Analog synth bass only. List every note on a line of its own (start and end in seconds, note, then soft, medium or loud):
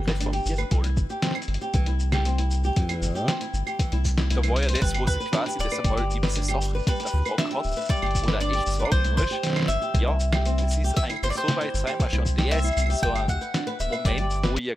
0.00 0.40 G1 medium
0.46 0.64 G1 medium
0.71 0.99 C2 medium
0.97 1.07 G1 medium
1.48 1.58 G1 loud
1.74 2.71 C2 loud
3.02 3.12 G1 medium
3.54 3.63 G1 loud
3.92 4.30 C2 medium
4.31 4.76 C2 loud
4.82 5.09 G1 medium
5.07 5.17 D2 medium
5.59 5.68 D1 loud
5.84 6.81 G1 loud
7.14 7.23 D2 medium
7.65 7.74 D1 loud
8.03 8.61 G1 medium
8.67 8.85 G1 loud
8.92 9.19 C2 loud
9.18 9.27 G1 medium
9.69 9.78 G1 loud
9.94 10.91 C2 loud
11.23 11.32 G1 medium
11.74 11.84 G1 loud
12.13 12.71 C2 medium
12.77 12.95 C2 loud
13.03 13.30 G1 medium
13.28 13.37 D2 medium
13.80 13.89 D1 loud
14.05 14.59 G1 loud